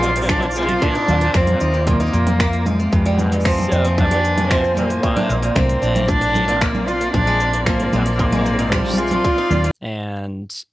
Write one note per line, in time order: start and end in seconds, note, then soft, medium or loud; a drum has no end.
0.00 0.76 A#1 medium
0.00 0.15 G#2 medium
0.00 3.77 C4 medium
0.00 0.26 F4 loud
0.00 3.77 F4 medium
0.00 3.77 A#4 medium
0.00 3.77 D5 medium
0.00 shaker medium
0.16 0.28 G#2 medium
0.16 open hi-hat medium
0.16 shaker soft
0.29 0.55 F3 loud
0.29 0.54 D4 medium
0.29 finger snap loud
0.29 kick loud
0.29 low conga medium
0.29 shaker soft
0.42 shaker soft
0.55 0.68 G#3 medium
0.55 0.84 F4 loud
0.55 shaker medium
0.69 0.81 F3 medium
0.69 open hi-hat medium
0.69 low conga medium
0.69 shaker soft
0.82 0.94 A#2 loud
0.82 1.37 D4 loud
0.82 kick loud
0.82 shaker soft
0.95 1.07 D#4 loud
0.95 open hi-hat soft
1.08 1.27 D#2 medium
1.08 1.20 A#2 medium
1.08 low conga medium
1.08 shaker medium
1.21 1.33 A#2 medium
1.21 open hi-hat soft
1.21 shaker soft
1.34 1.54 F2 loud
1.34 1.60 A#3 loud
1.34 1.87 C4 loud
1.34 finger snap medium
1.34 kick loud
1.34 shaker soft
1.47 open hi-hat soft
1.47 low conga medium
1.47 shaker soft
1.60 2.13 D#2 medium
1.60 1.73 D#4 medium
1.60 shaker medium
1.74 1.86 A#3 medium
1.74 shaker soft
1.87 1.99 A#2 loud
1.87 2.69 A#3 loud
1.87 kick loud
1.87 open hi-hat soft
1.87 low conga medium
1.87 shaker soft
2.00 2.12 D#4 medium
2.00 open hi-hat soft
2.00 shaker soft
2.13 2.87 F2 medium
2.13 2.25 A#2 medium
2.13 shaker medium
2.27 2.39 A#2 medium
2.27 open hi-hat medium
2.27 low conga medium
2.27 shaker soft
2.40 2.65 A#3 medium
2.40 finger snap loud
2.40 kick loud
2.40 shaker soft
2.53 open hi-hat soft
2.53 shaker soft
2.66 3.47 G#3 loud
2.66 2.78 D#4 medium
2.66 low conga medium
2.66 shaker medium
2.80 2.91 A#3 medium
2.80 shaker soft
2.92 3.66 F2 medium
2.92 3.04 G2 loud
2.92 5.88 A#3 medium
2.92 kick loud
2.92 shaker soft
3.06 3.18 G3 loud
3.06 open hi-hat soft
3.14 5.03 D#3 medium
3.19 3.31 G2 medium
3.19 low conga medium
3.19 shaker medium
3.32 3.44 G2 loud
3.32 open hi-hat medium
3.32 shaker soft
3.37 5.75 G#5 medium
3.45 3.70 F3 medium
3.45 3.99 C4 medium
3.45 finger snap medium
3.45 kick loud
3.45 shaker soft
3.59 open hi-hat soft
3.59 low conga medium
3.59 shaker soft
3.72 4.98 F2 medium
3.72 3.84 G3 medium
3.72 shaker medium
3.85 3.97 F3 medium
3.85 5.88 C5 medium
3.85 open hi-hat soft
3.85 shaker soft
3.98 4.10 G2 medium
3.98 4.52 D4 loud
3.98 kick loud
3.98 low conga medium
3.98 shaker soft
4.11 4.23 G3 medium
4.11 open hi-hat soft
4.24 4.36 G2 medium
4.24 shaker medium
4.37 4.49 G2 medium
4.37 open hi-hat medium
4.37 low conga medium
4.37 shaker soft
4.50 4.76 F3 loud
4.50 4.77 C4 loud
4.50 finger snap loud
4.50 kick loud
4.50 shaker soft
4.64 shaker soft
4.77 4.89 G3 medium
4.77 5.57 A#3 medium
4.77 low conga medium
4.77 shaker medium
4.90 5.02 F3 medium
4.90 open hi-hat medium
4.90 shaker soft
5.03 5.15 A#2 loud
5.03 9.71 C4 medium
5.03 kick loud
5.03 shaker soft
5.16 5.28 D4 loud
5.16 open hi-hat soft
5.16 low conga medium
5.29 5.49 A#1 medium
5.29 5.41 A#2 medium
5.29 shaker medium
5.42 5.54 A#2 loud
5.42 9.71 F4 medium
5.42 open hi-hat medium
5.42 shaker soft
5.55 5.75 C2 loud
5.55 5.81 A#3 loud
5.55 6.10 C4 medium
5.55 finger snap medium
5.55 kick loud
5.55 low conga medium
5.55 shaker soft
5.69 open hi-hat soft
5.69 shaker soft
5.82 7.08 A#1 medium
5.82 5.94 D4 medium
5.82 shaker medium
5.95 6.07 A#3 medium
5.95 9.71 A#4 medium
5.95 9.71 D5 medium
5.95 open hi-hat medium
5.95 low conga medium
5.95 shaker soft
6.08 6.20 A#2 medium
6.08 6.63 D4 loud
6.08 kick loud
6.08 shaker soft
6.21 6.33 D4 loud
6.21 open hi-hat soft
6.34 6.47 A#2 medium
6.34 low conga medium
6.34 shaker medium
6.48 6.60 A#2 loud
6.48 open hi-hat medium
6.48 shaker soft
6.61 6.86 A#3 loud
6.61 6.89 A#3 medium
6.61 finger snap loud
6.61 kick loud
6.61 shaker soft
6.75 low conga medium
6.75 shaker soft
6.87 6.99 D4 medium
6.87 7.13 F4 loud
6.87 shaker medium
7.01 7.13 A#3 medium
7.01 open hi-hat medium
7.01 shaker soft
7.14 7.87 A#1 medium
7.14 7.26 G#2 loud
7.14 7.63 D4 loud
7.14 kick loud
7.14 low conga medium
7.14 shaker soft
7.27 7.39 G#3 loud
7.27 open hi-hat soft
7.40 7.53 G#2 medium
7.40 shaker medium
7.54 7.65 G#2 loud
7.54 open hi-hat medium
7.54 shaker soft
7.66 7.92 F3 loud
7.66 8.15 A#3 medium
7.66 finger snap loud
7.66 kick loud
7.66 low conga medium
7.66 shaker soft
7.80 open hi-hat soft
7.80 shaker soft
7.93 9.19 A#1 medium
7.93 8.05 G#3 medium
7.93 low conga medium
7.93 shaker medium
8.06 8.18 F3 medium
8.06 open hi-hat medium
8.06 shaker soft
8.19 8.31 G#2 loud
8.19 8.73 A#3 loud
8.19 kick loud
8.19 shaker soft
8.32 8.44 G#3 medium
8.32 open hi-hat soft
8.32 low conga medium
8.46 8.58 G#2 medium
8.46 shaker medium
8.59 8.70 G#2 loud
8.59 open hi-hat medium
8.59 shaker soft
8.72 8.97 F3 medium
8.72 8.99 G3 medium
8.72 finger snap medium
8.72 kick loud
8.72 low conga soft
8.72 shaker soft
8.76 low conga soft
8.81 low conga medium
8.85 low conga medium
8.85 shaker soft
8.89 low conga medium
8.94 9.71 F4 loud
8.94 low conga medium
8.98 9.10 G#3 medium
8.98 shaker medium
9.11 9.23 F3 medium
9.11 open hi-hat medium
9.11 low conga medium
9.11 shaker soft
9.25 9.36 A#2 loud
9.25 kick loud
9.25 shaker soft
9.38 9.50 D#4 loud
9.51 9.70 D#2 loud
9.51 9.63 A#2 medium
9.51 low conga medium
9.51 shaker medium
9.64 9.71 A#2 loud
9.64 open hi-hat medium
9.64 shaker soft